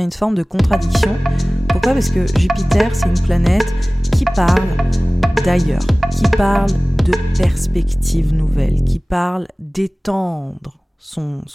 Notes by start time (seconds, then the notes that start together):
0.59 F1, kick
0.73 low woodblock
0.82 shaker
0.95 kick, low woodblock, shaker
1.03 cross-stick
1.26 low woodblock
1.39 shaker
1.70 kick, low woodblock
1.83 cross-stick, shaker
2.05 shaker
2.28 shaker
2.36 kick
2.50 low woodblock
2.58 shaker
2.71 kick, low woodblock, shaker
2.80 cross-stick
3.02 low woodblock
3.16 shaker
3.46 kick
3.60 cross-stick, shaker
3.82 shaker
4.04 shaker
4.12 F1, kick
4.27 low woodblock
4.35 shaker
4.48 kick, low woodblock, shaker
4.57 cross-stick
4.79 low woodblock
4.93 shaker
5.23 kick, low woodblock
5.37 cross-stick, shaker
5.59 shaker
5.81 shaker
5.89 kick
6.03 low woodblock
6.12 shaker
6.24 kick, low woodblock, shaker
6.33 cross-stick
6.55 low woodblock
6.68 shaker
6.99 kick
7.13 cross-stick, shaker
7.35 shaker
7.43 F1, kick